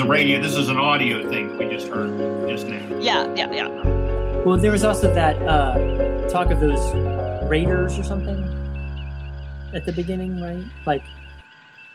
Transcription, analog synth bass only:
\new Staff \with { instrumentName = "Analog synth bass" } { \clef bass \time 4/4 \key des \major \tempo 4 = 126 r1 | r1 | ges,,4~ ges,,16 r16 aes,,4 ges,,4 f,,8 | ges,,4~ ges,,16 r16 aes,,4 ges,,4 c,8 |
des,1~ | des,1 | }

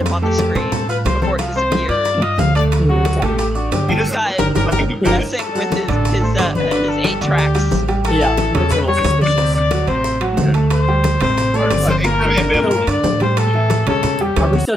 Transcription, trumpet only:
\new Staff \with { instrumentName = "Trumpet" } { \time 4/4 \key d \phrygian \tempo 4 = 180 r8 g'4 a'4 b'8 c''8 a'8 | r8 c''4 d''4 ees''8 f''8 d''8 | r8 fis'4 g'8 g'8 fis'8 g'8 a'8 | r4 bes'8 bes'8 bes'8 r8 bes'8 r8 |
a'4. a'4 c''8 c''8 b'8~ | b'8 a'4 g'2 r8 | a'4. a'8 b'8 cis''4 d''8~ | d''8 d''4 c''4 r4. |
c''4. c''4 d''4 c''8 | bes'4. bes'4 d''4 c''8 | a'4. a'4 g'4 fis'8 | }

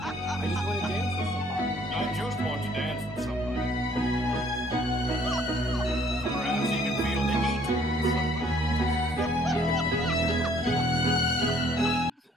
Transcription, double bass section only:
\new Staff \with { instrumentName = "Double bass section" } { \clef bass \time 4/4 \key e \major \tempo 4 = 79 fis,,4 fis,,4 gis,,4 gis,,4 | b,,4 b,,4 b,,4 b,,4 | cis,4 cis,4 dis,4 dis,4 | e,,4 e,,4 e,,4 e,,4 | }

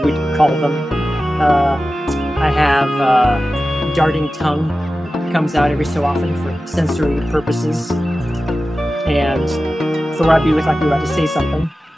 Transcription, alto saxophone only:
\new Staff \with { instrumentName = "Alto saxophone" } { \time 4/4 \key ees \minor \tempo 4 = 103 bes'4. aes'8 ges'8 ges'8 f'4 | aes'4. ces''8 des''4. r8 | r1 | r2. d''4 |
bes'4. aes'8 ges'8 ges'8 des''8 des''8 | }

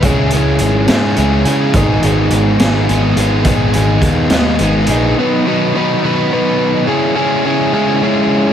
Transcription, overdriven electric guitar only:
\new Staff \with { instrumentName = "Overdriven electric guitar" } { \time 6/8 \key cis \minor \tempo 4. = 70 <cis gis cis' e' gis'>8 <cis' e' gis'>4 <cis gis cis' e' gis'>8 <gis cis' e' gis'>8 <cis' e' gis'>8 | <gis, dis gis b dis' gis'>8 <gis b dis' gis'>4 <gis, dis gis b dis' gis'>8 <gis b dis' gis'>8 <gis b dis' gis'>8 | <gis, dis gis b dis' gis'>8 <gis b dis' gis'>4 <gis, dis gis b dis' gis'>8 <gis b dis' gis'>8 <gis b dis' gis'>8 | <b, dis fis b dis' b'>8 <b, dis fis b dis' b'>8 <b, dis fis b dis' b'>8 <b, dis fis b dis' b'>8 <b, dis fis b dis' b'>4 |
<cis gis cis' e' gis'>8 <cis gis cis' e' gis'>8 <cis gis cis' e' gis'>8 <cis gis cis' e' gis'>8 <cis gis cis' e' gis'>4 | }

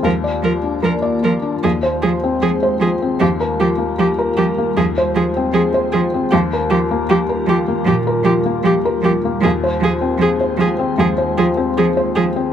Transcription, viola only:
\new Staff \with { instrumentName = "Viola" } { \time 4/4 \key ees \major \tempo 4 = 77 bes'8 bes'8 bes'8 bes'8 aes'8 aes'8 aes'8 aes'8 | g'8 g'8 g'8 g'8 aes'8 aes'8 aes'8 aes'8 | g'8 g'8 g'8 g'8 g'8 g'8 g'8 g'8 | aes'8 aes'8 aes'8 aes'8 aes'8 aes'8 aes'8 aes'8 | }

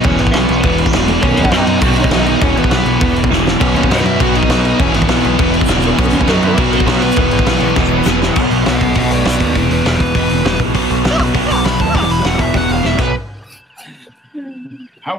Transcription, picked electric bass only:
\new Staff \with { instrumentName = "Picked electric bass" } { \clef bass \time 4/4 \key b \major \tempo 4 = 202 e,,8 gis,,8 b,,8 b,,8 e,,4 e,,4 | b,,8 dis,8 fis,8 fis,8 b,,4 b,,4 | e,,8 gis,,8 b,,8 b,,8 e,,4 e,,4 | b,,8 dis,8 fis,8 fis,8 b,,4 b,,4 |
e,,8 gis,,8 b,,8 b,,8 e,,4 e,,4 | b,,8 dis,8 fis,8 fis,8 b,,4 b,,4 | e,,8 gis,,8 b,,8 b,,8 e,,4 e,,4 | b,,8 b,,8 b,,8 b,,8 b,,8 b,,8 b,,8 dis,8 |
e,,8 e,,8 e,,8 e,,8 e,,8 e,,8 e,,8 ais,,8 | b,,8 b,,8 b,,8 b,,8 b,,8 b,,8 b,,8 dis,8 | e,,8 e,,8 e,,8 e,,8 e,,8 e,,8 e,,8 b,,8 | r1 | }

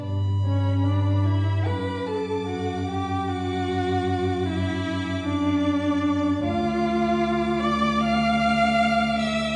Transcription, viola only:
\new Staff \with { instrumentName = "Viola" } { \time 4/4 \key d \major \tempo 4 = 76 r8 cis'8 d'8 e'8 b'8 a'8 fis'8 g'8 | fis'4. e'4 d'4. | \key d \minor f'4. d''8 f''4. e''8 | }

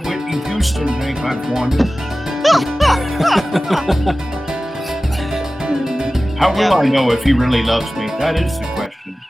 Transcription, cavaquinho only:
\new Staff \with { instrumentName = "Cavaquinho" } { \time 4/4 \key d \major \tempo 4 = 108 <d' b' d'' fis''>8 <d' b' d'' fis''>16 <d' b' d'' fis''>16 r16 <b' d'' fis''>16 <d' b' d'' fis''>16 <b' d'' fis''>16 <d' b' d'' fis''>16 <b' d'' fis''>16 <d' b' d'' fis''>16 <d' b' d'' fis''>16 r8 <d' b' d'' fis''>16 <b' d'' fis''>16 | <d' b' d'' fis''>8 <d' b' d'' fis''>16 <d' b' d'' fis''>16 r16 <b' d'' fis''>16 <d' b' d'' fis''>16 <b' d'' fis''>16 <d' b' d'' fis''>16 <b' d'' fis''>16 <d' b' d'' fis''>16 <d' b' d'' fis''>16 r8 <d' b' d'' fis''>16 <b' d'' fis''>16 | <e' g' b' d''>8 <e' g' b' d''>16 <e' g' b' d''>16 r16 <g' b' d''>16 <e' g' b' d''>16 <g' b' d''>16 <e' g' b' d''>16 <g' b'>16 <e' g' b' d''>16 <e' g' b' d''>16 r8 <e' g' b' d''>16 <g' b' d''>16 | <a' b' cis'' a''>8 <a' b' cis'' a''>16 <a' b' cis'' a''>16 r16 <b' cis'' a''>16 <a' b' cis'' a''>16 <b' cis'' a''>16 <a' b' cis'' a''>16 <b' cis'' a''>16 <a' b' cis'' a''>16 <a' b' cis'' a''>16 r8 <a' b' cis'' a''>16 <b' cis'' a''>16 | }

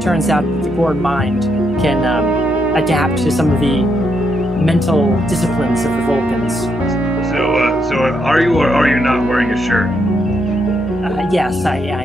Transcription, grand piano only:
\new Staff \with { instrumentName = "Grand piano" } { \time 3/4 \key ees \minor \tempo 4 = 106 << { r2. | r2. | r2. | r2. |
r2. | r2. | r4. aes''4. | } \\ { \tuplet 3/2 { <des, f'>8 ces'8 aes'8 f'8 aes'8 f'8 aes,8 ces'8 f'8 } | \tuplet 3/2 { ces,8 ces'8 aes'8 ges'8 aes'8 ges'8 ges,8 ces'8 ges'8 } | \tuplet 3/2 { ces,8 ces'8 aes'8 ges'8 aes'8 ges'8 ges,8 ces'8 ges'8 } | \tuplet 3/2 { bes,,8 ees'8 bes'8 ges'8 bes'8 ges'8 bes,8 ees'8 ges'8 } |
\tuplet 3/2 { bes,,8 ees'8 bes'8 ges'8 bes'8 ges'8 bes,8 ees'8 ges'8 } | \tuplet 3/2 { b,,8 dis'8 ais'8 fis'8 ais'8 fis'8 fis,8 dis'8 fis'8 } | \tuplet 3/2 { b,,8 dis'8 ais'8 fis'8 ais'8 fis'8 fis,8 dis'8 fis'8 } | } >> }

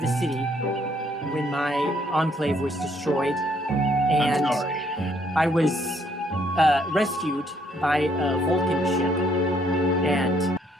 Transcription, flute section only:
\new Staff \with { instrumentName = "Flute section" } { \time 4/4 \key fis \minor \tempo 4 = 92 g''4 g''4 b''4. r8 | e''8 fis''8 a''4 fis''4 a''4 | gis''4 gis''4 cis'''4. r8 | a''1 | }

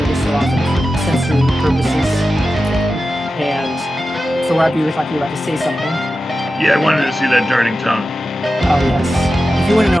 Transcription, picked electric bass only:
\new Staff \with { instrumentName = "Picked electric bass" } { \clef bass \time 4/4 \key f \dorian \tempo 4 = 168 f,,8 aes,,8 f,,8 f,,8 f,,8 g,,8 f,,8 f,,8 | f,,8 f,,8 c,8 aes,,4 f,,8 aes,,4 | r1 | r1 |
r1 | r1 | f,,8 f,,8 f,,8 f,,8 f,,8 f,,8 f,,8 f,,8 | }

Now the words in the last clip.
every so often for sensory purposes. And Thorab, you look like you're about to say something. Yeah, I wanted to see that darting tongue. Oh yes. If you want to know